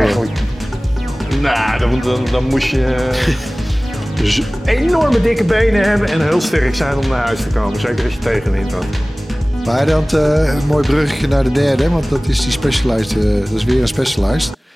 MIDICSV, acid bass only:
0, 0, Header, 1, 2, 480
1, 0, Start_track
1, 0, Key_signature, 5, "minor"
1, 0, Tempo, 476190
1, 847, Time_signature, 4, 2, 24, 8
1, 14664, End_track
2, 0, Start_track
2, 0, Title_t, "Acid bass"
2, 0, Program_c, 0, 38
2, 11, Note_on_c, 0, 59, 104
2, 126, Note_on_c, 0, 44, 78
2, 141, Note_off_c, 0, 59, 0
2, 229, Note_off_c, 0, 44, 0
2, 251, Note_on_c, 0, 51, 78
2, 366, Note_on_c, 0, 47, 86
2, 381, Note_off_c, 0, 51, 0
2, 434, Note_off_c, 0, 47, 0
2, 490, Note_on_c, 0, 47, 107
2, 529, Note_off_c, 0, 47, 0
2, 607, Note_on_c, 0, 44, 79
2, 675, Note_off_c, 0, 44, 0
2, 731, Note_on_c, 0, 46, 79
2, 769, Note_off_c, 0, 46, 0
2, 847, Note_on_c, 0, 44, 83
2, 915, Note_off_c, 0, 44, 0
2, 972, Note_on_c, 0, 59, 100
2, 1087, Note_on_c, 0, 44, 80
2, 1102, Note_off_c, 0, 59, 0
2, 1189, Note_off_c, 0, 44, 0
2, 1212, Note_on_c, 0, 51, 78
2, 1327, Note_on_c, 0, 47, 84
2, 1342, Note_off_c, 0, 51, 0
2, 1395, Note_off_c, 0, 47, 0
2, 1452, Note_on_c, 0, 47, 104
2, 1489, Note_off_c, 0, 47, 0
2, 1567, Note_on_c, 0, 44, 77
2, 1635, Note_off_c, 0, 44, 0
2, 1692, Note_on_c, 0, 46, 78
2, 1729, Note_off_c, 0, 46, 0
2, 1806, Note_on_c, 0, 44, 82
2, 1875, Note_off_c, 0, 44, 0
2, 1931, Note_on_c, 0, 59, 107
2, 2047, Note_on_c, 0, 44, 79
2, 2062, Note_off_c, 0, 59, 0
2, 2149, Note_off_c, 0, 44, 0
2, 2171, Note_on_c, 0, 51, 77
2, 2286, Note_on_c, 0, 47, 83
2, 2301, Note_off_c, 0, 51, 0
2, 2355, Note_off_c, 0, 47, 0
2, 2411, Note_on_c, 0, 47, 104
2, 2449, Note_off_c, 0, 47, 0
2, 2526, Note_on_c, 0, 44, 78
2, 2595, Note_off_c, 0, 44, 0
2, 2651, Note_on_c, 0, 46, 81
2, 2689, Note_off_c, 0, 46, 0
2, 2766, Note_on_c, 0, 44, 85
2, 2835, Note_off_c, 0, 44, 0
2, 2891, Note_on_c, 0, 59, 104
2, 3007, Note_on_c, 0, 44, 78
2, 3022, Note_off_c, 0, 59, 0
2, 3109, Note_off_c, 0, 44, 0
2, 3131, Note_on_c, 0, 51, 81
2, 3247, Note_on_c, 0, 47, 82
2, 3262, Note_off_c, 0, 51, 0
2, 3315, Note_off_c, 0, 47, 0
2, 3371, Note_on_c, 0, 47, 105
2, 3409, Note_off_c, 0, 47, 0
2, 3487, Note_on_c, 0, 44, 76
2, 3555, Note_off_c, 0, 44, 0
2, 3612, Note_on_c, 0, 46, 76
2, 3650, Note_off_c, 0, 46, 0
2, 3727, Note_on_c, 0, 44, 85
2, 3795, Note_off_c, 0, 44, 0
2, 3852, Note_on_c, 0, 59, 102
2, 3966, Note_on_c, 0, 44, 79
2, 3982, Note_off_c, 0, 59, 0
2, 4069, Note_off_c, 0, 44, 0
2, 4092, Note_on_c, 0, 51, 77
2, 4207, Note_on_c, 0, 47, 81
2, 4222, Note_off_c, 0, 51, 0
2, 4275, Note_off_c, 0, 47, 0
2, 4331, Note_on_c, 0, 47, 109
2, 4369, Note_off_c, 0, 47, 0
2, 4447, Note_on_c, 0, 44, 76
2, 4515, Note_off_c, 0, 44, 0
2, 4571, Note_on_c, 0, 46, 83
2, 4609, Note_off_c, 0, 46, 0
2, 4686, Note_on_c, 0, 44, 88
2, 4755, Note_off_c, 0, 44, 0
2, 4811, Note_on_c, 0, 59, 100
2, 4927, Note_on_c, 0, 44, 76
2, 4942, Note_off_c, 0, 59, 0
2, 5029, Note_off_c, 0, 44, 0
2, 5051, Note_on_c, 0, 51, 76
2, 5167, Note_on_c, 0, 47, 84
2, 5182, Note_off_c, 0, 51, 0
2, 5235, Note_off_c, 0, 47, 0
2, 5292, Note_on_c, 0, 47, 103
2, 5329, Note_off_c, 0, 47, 0
2, 5407, Note_on_c, 0, 44, 73
2, 5475, Note_off_c, 0, 44, 0
2, 5532, Note_on_c, 0, 46, 76
2, 5569, Note_off_c, 0, 46, 0
2, 5647, Note_on_c, 0, 44, 82
2, 5715, Note_off_c, 0, 44, 0
2, 5771, Note_on_c, 0, 59, 100
2, 5887, Note_on_c, 0, 44, 80
2, 5902, Note_off_c, 0, 59, 0
2, 5928, Note_off_c, 0, 44, 0
2, 6011, Note_on_c, 0, 44, 101
2, 6049, Note_off_c, 0, 44, 0
2, 6128, Note_on_c, 0, 51, 103
2, 6230, Note_off_c, 0, 51, 0
2, 6252, Note_on_c, 0, 42, 107
2, 6315, Note_off_c, 0, 42, 0
2, 6367, Note_on_c, 0, 59, 76
2, 6435, Note_off_c, 0, 59, 0
2, 6491, Note_on_c, 0, 54, 78
2, 6555, Note_off_c, 0, 54, 0
2, 6607, Note_on_c, 0, 44, 85
2, 6675, Note_off_c, 0, 44, 0
2, 6731, Note_on_c, 0, 59, 106
2, 6847, Note_on_c, 0, 44, 82
2, 6862, Note_off_c, 0, 59, 0
2, 6949, Note_off_c, 0, 44, 0
2, 6971, Note_on_c, 0, 51, 81
2, 7066, Note_off_c, 0, 51, 0
2, 7086, Note_on_c, 0, 54, 81
2, 7211, Note_on_c, 0, 47, 105
2, 7226, Note_off_c, 0, 54, 0
2, 7249, Note_off_c, 0, 47, 0
2, 7327, Note_on_c, 0, 44, 73
2, 7395, Note_off_c, 0, 44, 0
2, 7451, Note_on_c, 0, 46, 82
2, 7489, Note_off_c, 0, 46, 0
2, 7567, Note_on_c, 0, 44, 80
2, 7635, Note_off_c, 0, 44, 0
2, 7691, Note_on_c, 0, 59, 98
2, 7805, Note_on_c, 0, 44, 76
2, 7821, Note_off_c, 0, 59, 0
2, 7909, Note_off_c, 0, 44, 0
2, 7930, Note_on_c, 0, 51, 76
2, 8026, Note_off_c, 0, 51, 0
2, 8046, Note_on_c, 0, 54, 86
2, 8170, Note_on_c, 0, 47, 102
2, 8185, Note_off_c, 0, 54, 0
2, 8209, Note_off_c, 0, 47, 0
2, 8287, Note_on_c, 0, 44, 78
2, 8355, Note_off_c, 0, 44, 0
2, 8411, Note_on_c, 0, 46, 80
2, 8449, Note_off_c, 0, 46, 0
2, 8527, Note_on_c, 0, 44, 88
2, 8595, Note_off_c, 0, 44, 0
2, 8651, Note_on_c, 0, 59, 108
2, 8767, Note_on_c, 0, 44, 77
2, 8782, Note_off_c, 0, 59, 0
2, 8869, Note_off_c, 0, 44, 0
2, 8891, Note_on_c, 0, 51, 82
2, 8986, Note_off_c, 0, 51, 0
2, 9006, Note_on_c, 0, 54, 83
2, 9131, Note_on_c, 0, 47, 108
2, 9146, Note_off_c, 0, 54, 0
2, 9169, Note_off_c, 0, 47, 0
2, 9245, Note_on_c, 0, 44, 76
2, 9314, Note_off_c, 0, 44, 0
2, 9371, Note_on_c, 0, 46, 83
2, 9409, Note_off_c, 0, 46, 0
2, 9486, Note_on_c, 0, 44, 84
2, 9555, Note_off_c, 0, 44, 0
2, 9611, Note_on_c, 0, 59, 102
2, 9726, Note_on_c, 0, 44, 77
2, 9741, Note_off_c, 0, 59, 0
2, 9829, Note_off_c, 0, 44, 0
2, 9851, Note_on_c, 0, 51, 76
2, 9946, Note_off_c, 0, 51, 0
2, 9966, Note_on_c, 0, 54, 84
2, 10091, Note_on_c, 0, 47, 104
2, 10106, Note_off_c, 0, 54, 0
2, 10129, Note_off_c, 0, 47, 0
2, 10206, Note_on_c, 0, 44, 76
2, 10275, Note_off_c, 0, 44, 0
2, 10331, Note_on_c, 0, 46, 80
2, 10369, Note_off_c, 0, 46, 0
2, 10446, Note_on_c, 0, 44, 87
2, 10515, Note_off_c, 0, 44, 0
2, 10571, Note_on_c, 0, 59, 106
2, 10686, Note_on_c, 0, 44, 77
2, 10701, Note_off_c, 0, 59, 0
2, 10789, Note_off_c, 0, 44, 0
2, 10811, Note_on_c, 0, 51, 80
2, 10906, Note_off_c, 0, 51, 0
2, 10926, Note_on_c, 0, 54, 82
2, 11051, Note_on_c, 0, 47, 109
2, 11066, Note_off_c, 0, 54, 0
2, 11089, Note_off_c, 0, 47, 0
2, 11166, Note_on_c, 0, 44, 74
2, 11235, Note_off_c, 0, 44, 0
2, 11291, Note_on_c, 0, 46, 78
2, 11329, Note_off_c, 0, 46, 0
2, 11406, Note_on_c, 0, 44, 85
2, 11475, Note_off_c, 0, 44, 0
2, 11531, Note_on_c, 0, 59, 99
2, 11647, Note_on_c, 0, 44, 77
2, 11662, Note_off_c, 0, 59, 0
2, 11749, Note_off_c, 0, 44, 0
2, 11771, Note_on_c, 0, 51, 74
2, 11866, Note_off_c, 0, 51, 0
2, 11886, Note_on_c, 0, 54, 81
2, 12010, Note_on_c, 0, 47, 101
2, 12025, Note_off_c, 0, 54, 0
2, 12049, Note_off_c, 0, 47, 0
2, 12127, Note_on_c, 0, 44, 78
2, 12195, Note_off_c, 0, 44, 0
2, 12252, Note_on_c, 0, 46, 80
2, 12289, Note_off_c, 0, 46, 0
2, 12367, Note_on_c, 0, 44, 87
2, 12435, Note_off_c, 0, 44, 0
2, 12492, Note_on_c, 0, 59, 102
2, 12607, Note_on_c, 0, 44, 81
2, 12622, Note_off_c, 0, 59, 0
2, 12709, Note_off_c, 0, 44, 0
2, 12732, Note_on_c, 0, 51, 82
2, 12826, Note_off_c, 0, 51, 0
2, 12846, Note_on_c, 0, 54, 80
2, 12971, Note_on_c, 0, 47, 107
2, 12986, Note_off_c, 0, 54, 0
2, 13009, Note_off_c, 0, 47, 0
2, 13087, Note_on_c, 0, 44, 73
2, 13155, Note_off_c, 0, 44, 0
2, 13212, Note_on_c, 0, 46, 78
2, 13249, Note_off_c, 0, 46, 0
2, 13327, Note_on_c, 0, 44, 84
2, 13395, Note_off_c, 0, 44, 0
2, 13452, Note_on_c, 0, 59, 101
2, 13489, Note_off_c, 0, 59, 0
2, 13567, Note_on_c, 0, 44, 76
2, 13608, Note_off_c, 0, 44, 0
2, 13692, Note_on_c, 0, 44, 75
2, 13755, Note_off_c, 0, 44, 0
2, 13807, Note_on_c, 0, 51, 99
2, 13848, Note_off_c, 0, 51, 0
2, 13932, Note_on_c, 0, 44, 80
2, 13995, Note_off_c, 0, 44, 0
2, 14047, Note_on_c, 0, 44, 81
2, 14115, Note_off_c, 0, 44, 0
2, 14171, Note_on_c, 0, 49, 81
2, 14209, Note_off_c, 0, 49, 0
2, 14286, Note_on_c, 0, 44, 89
2, 14355, Note_off_c, 0, 44, 0
2, 14410, Note_on_c, 0, 59, 106
2, 14526, Note_on_c, 0, 44, 79
2, 14541, Note_off_c, 0, 59, 0
2, 14629, Note_off_c, 0, 44, 0
2, 14664, End_track
0, 0, End_of_file